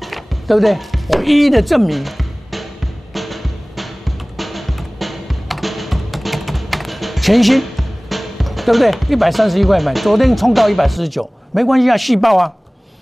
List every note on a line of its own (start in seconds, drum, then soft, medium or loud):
0.02 cross-stick medium
0.31 kick medium
0.64 cross-stick medium
0.79 cross-stick soft
0.94 kick medium
1.27 cross-stick medium
1.57 kick medium
1.90 snare soft
2.05 snare medium
2.20 kick medium
2.52 snare medium
2.82 kick medium
3.15 snare medium
3.30 snare medium
3.45 kick medium
3.77 snare medium
4.07 kick medium
4.39 snare medium
4.54 snare soft
4.69 kick medium
5.01 snare medium
5.30 kick medium
5.63 snare medium
5.77 snare soft
5.92 kick medium
6.25 snare medium
6.54 kick medium
6.54 snare soft
6.71 snare soft
6.87 snare soft
7.01 snare medium
7.17 kick medium
7.17 crash medium
7.33 snare medium
7.49 snare medium
7.49 hi-hat pedal soft
7.79 kick medium
8.11 snare medium
8.11 hi-hat pedal soft
8.40 kick medium
8.56 snare medium
8.73 snare medium
8.73 hi-hat pedal soft
9.02 kick medium
9.19 snare soft
9.34 snare medium
9.34 hi-hat pedal soft
9.63 kick medium
9.79 snare medium
9.95 snare medium
9.95 hi-hat pedal soft
10.24 kick medium
10.55 snare medium
10.55 hi-hat pedal soft
10.85 kick medium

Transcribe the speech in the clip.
对不对？我一一的证明。全新，对不对？一百三十一块买，昨天冲到一百四十九，没关系啊，细报啊。